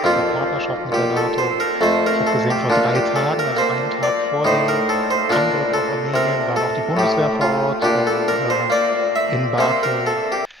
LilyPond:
<<
  \new Staff \with { instrumentName = "Harpsichord" } { \time 3/4 \key bes \major \tempo 4 = 69 << { f'4 g'16 a'16 c''16 bes'16 c''16 bes'16 a'16 g'16 | f'16 g'16 a'16 bes'16 c''8 d''8 c''16 bes'16 a'16 c''16 | bes'8 a'8 bes'8 a'8 g'8 f'8 | \key bes \lydian g'16 a'16 bes'16 c''16 d''8 e''8 c''16 bes'16 a'16 g'16 | } \\ { bes2 a4 | d'2 ees'4 | d'2. | d'2 bes4 | } >> }
  \new Staff \with { instrumentName = "Harpsichord" } { \clef bass \time 3/4 \key bes \major f,4 bes,4 f,4 | bes,4 bes4 a,4 | bes,4 c4 a,4 | \key bes \lydian bes,4 bes4 c4 | }
>>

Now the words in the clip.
gibt eine Partnerschaft mit der NATO. Ich habe gesehen, vor drei Tagen, also einen Tag vor dem Angriff auf Armenien, war noch die Bundeswehr vor Ort, um äh, in Baku